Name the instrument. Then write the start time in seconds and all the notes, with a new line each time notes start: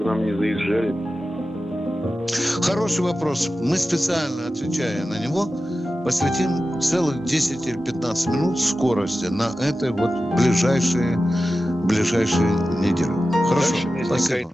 felt piano
0.04 F2 D#5
0.21 D#4 C5
0.38 C4 G#4
0.55 C3 G#3
0.71 D#4 D#5
0.87 C4 C5
1.05 G#5
1.21 D#4 D#5
1.38 C4 C5
1.54 G#3 G#4
1.71 D#4 D#5
1.86 C4 C5
2.03 A#2 C#5
2.20 A#4
2.37 C#4 F4
2.56 F3 A#3
2.72 C#5
2.90 C#4 A#4
3.07 F5
3.23 C#5
3.40 C#4 A#4
3.58 A#3 F4
3.76 C#5
3.93 C#4 A#4
4.10 G#2 D#5
4.29 D#4 C5
4.45 C4 F4
4.63 D#3 F3
4.79 D#4 D#5
4.96 C4 C5
5.15 F5
5.33 D#4 D#5
5.52 C4 C5
5.69 F3 F4
5.85 D#4 F4 D#5 F5
6.05 C4 C5
6.20 C2 C3 G4 G5
6.38 C4
6.57 E3
6.73 E4
6.90 C4
7.07 E3
7.25 C4
7.42 E3
7.60 E4
7.77 C4
7.94 E3
8.11 E4
8.26 C2 C3 G#4 G#5
8.44 C4
8.62 G#3
8.79 D#4
8.96 C4
9.12 G#3
9.31 C4
9.49 G#3
9.65 D#4
9.81 C4
9.98 G#3 F4 F5
10.16 D#4
10.31 F1 F2 G4 G5
10.49 G#3
10.65 F4
10.83 C4
11.00 G#3
11.17 F3
11.33 G#3
11.50 F4
11.67 C4
11.83 G#3
11.99 F4
12.16 C4
12.32 F1 F2 G#4 G#5
12.50 G#3
12.68 F4
12.84 C4
13.01 G#3
13.17 F3
13.33 G#3 A#4 A#5
13.50 F4
13.68 C4
13.83 G#3
14.01 F4
14.18 C4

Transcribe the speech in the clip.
нам не заезжали. Хороший вопрос. Мы специально, отвечая на него, посвятим целых 10 или 15 минут скорости на этой вот ближайшие, ближайшие неделю. Хорошо, Дальше возникает спасибо.